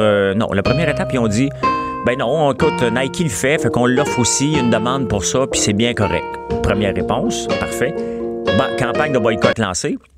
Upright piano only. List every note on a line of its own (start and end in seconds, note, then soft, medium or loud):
0.00 0.60 G3 medium
0.00 0.61 F4 soft
0.00 0.61 G4 soft
0.00 0.61 B4 soft
0.65 2.54 C3 soft
1.61 2.55 C4 soft
1.61 2.56 D#4 soft
1.61 2.56 A#4 soft
2.58 4.49 F3 medium
3.55 4.50 D#4 soft
3.55 4.51 F4 soft
3.55 4.51 A#4 soft
4.52 6.46 F3 soft
5.51 6.47 D#4 soft
5.51 6.47 F4 soft
5.51 6.48 C5 soft
6.49 6.96 A#3 medium
6.74 7.21 F4 soft
6.97 7.45 A#3 medium
7.23 7.69 F4 soft
7.46 7.94 A#3 soft
7.71 8.18 F4 soft
7.95 8.44 A#3 medium
8.20 8.69 F4 soft
8.46 8.93 A#3 medium
8.70 9.18 F4 medium
8.95 9.41 A#3 soft
9.19 9.53 F4 medium
9.43 9.53 A#3 soft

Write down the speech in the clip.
euh, non, la première étape, ils ont dit, ben non, écoute, Nike le fait, fait qu'on l'offre aussi, une demande pour ça, puis c'est bien correct. Première réponse, parfait. Campagne de boycott lancée.